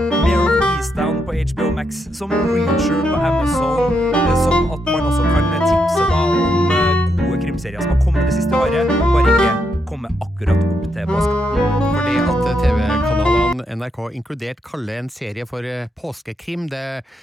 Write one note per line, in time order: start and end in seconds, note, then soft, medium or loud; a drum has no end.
0.00 0.21 D#2 medium
0.00 0.10 A#3 medium
0.10 0.57 G3 medium
0.10 0.57 A#3 medium
0.10 0.26 D4 medium
0.10 0.57 D4 medium
0.10 0.25 D4 medium
0.22 0.58 D2 medium
0.22 0.49 F4 medium
0.47 0.60 A#4 medium
0.47 0.59 A#4 medium
0.58 0.94 C2 medium
0.58 0.82 G4 medium
0.58 0.75 G4 medium
0.95 1.31 A#1 medium
0.95 1.18 D#3 medium
0.95 1.18 G3 medium
0.95 1.18 A#3 medium
0.95 1.19 D4 medium
1.32 1.54 C2 medium
1.57 1.68 D#3 medium
1.57 1.69 G3 medium
1.57 1.69 A#3 medium
1.57 1.69 D4 medium
1.57 muted upright bass stroke soft
1.69 2.05 D2 medium
2.06 2.41 D#2 medium
2.29 2.41 D#3 medium
2.29 2.41 G3 medium
2.29 2.44 G#3 medium
2.29 2.46 G#3 medium
2.29 2.41 A#3 medium
2.29 2.42 D4 medium
2.42 2.77 F2 medium
2.42 2.65 A#3 medium
2.42 2.67 A#3 medium
2.66 3.13 D#3 medium
2.66 3.13 G3 medium
2.66 3.13 A#3 medium
2.66 2.79 C#4 medium
2.66 2.83 C#4 medium
2.66 3.14 D4 medium
2.78 3.14 D#2 medium
2.78 3.02 D4 medium
2.78 3.04 D4 medium
3.03 3.16 D#4 medium
3.03 3.20 D#4 medium
3.14 3.51 C2 medium
3.14 3.41 E4 medium
3.18 3.43 E4 medium
3.39 3.53 D4 medium
3.39 3.56 D4 medium
3.52 3.87 A#1 medium
3.52 3.76 C4 medium
3.52 3.77 C4 medium
3.77 3.90 B3 medium
3.77 3.92 B3 medium
3.88 4.24 G1 medium
3.88 4.11 A#3 medium
3.88 4.13 A#3 medium
4.12 4.59 F3 medium
4.12 4.59 G#3 medium
4.12 4.27 D4 medium
4.12 4.29 D4 medium
4.12 4.60 D#4 medium
4.12 4.60 G4 medium
4.25 4.60 F1 medium
4.25 4.49 C4 medium
4.25 4.50 C4 medium
4.50 4.61 F4 medium
4.50 4.58 F4 medium
4.62 4.97 A#1 medium
4.86 5.01 D#4 medium
4.99 5.34 C2 medium
4.99 5.59 D4 medium
5.23 5.69 F3 medium
5.23 5.70 B3 medium
5.23 5.70 E4 medium
5.35 5.70 G2 medium
5.60 5.93 E4 medium
5.71 6.07 F2 medium
5.95 6.09 G4 medium
5.95 6.11 G4 medium
6.08 6.43 E2 medium
6.08 6.67 F4 medium
6.08 6.69 F4 medium
6.32 6.79 F3 medium
6.32 6.79 A#3 medium
6.32 6.79 C#4 medium
6.44 6.80 F#2 medium
6.68 7.02 F#4 medium
6.68 7.03 F#4 medium
6.81 7.16 F2 medium
7.17 7.53 C#2 medium
7.17 7.54 F3 soft
7.17 7.54 A#3 medium
7.17 7.55 C#4 medium
7.54 7.89 A#1 medium
7.78 7.89 F3 medium
7.78 7.89 G#3 medium
7.78 7.90 D4 medium
7.90 8.26 C2 medium
8.14 8.61 F3 medium
8.14 8.61 G#3 medium
8.14 8.62 D4 medium
8.27 8.62 D2 medium
8.51 8.66 C4 medium
8.51 8.68 C4 medium
8.63 8.99 D#2 medium
8.63 8.87 A#3 medium
8.63 8.89 A#3 medium
8.88 8.99 D#3 medium
8.88 8.99 G3 medium
8.88 8.99 A#3 medium
8.88 9.02 D4 medium
8.88 8.99 D4 medium
8.88 9.03 D4 medium
9.00 9.35 C2 medium
9.00 9.26 F4 medium
9.00 9.27 F4 medium
9.25 9.71 G3 medium
9.25 9.71 A#3 medium
9.25 9.71 D4 medium
9.25 9.37 A#4 medium
9.25 9.37 A#4 loud
9.35 9.71 D2 medium
9.35 9.52 G4 medium
9.35 9.60 G4 medium
9.73 10.08 D#2 medium
10.09 10.45 G2 medium
10.46 10.81 F2 medium
10.46 10.83 D#3 soft
10.46 10.83 G3 soft
10.46 10.83 A#3 soft
10.46 10.83 D4 soft
10.82 11.18 E2 medium
11.06 11.56 G#3 medium
11.06 11.58 G#3 medium
11.18 11.54 C#2 medium
11.54 11.90 G#1 medium
11.54 11.92 E3 soft
11.54 11.78 B3 medium
11.54 11.80 B3 medium
11.54 11.92 B3 soft
11.54 11.92 C#4 soft
11.54 11.93 G#4 medium
11.78 11.92 C#4 medium
11.78 11.95 C#4 medium
11.91 12.26 G1 medium
11.91 12.30 D4 medium
11.91 12.31 D4 medium
12.15 12.62 F3 medium
12.15 12.62 B3 medium
12.27 12.63 B1 medium
12.27 12.87 B3 medium
12.27 12.89 B3 medium
12.64 12.99 D2 medium
12.87 13.03 D4 medium
12.87 13.04 D4 medium
13.00 13.36 C2 medium
13.00 13.24 D#4 medium
13.25 13.53 F4 medium
13.37 13.53 A#1 medium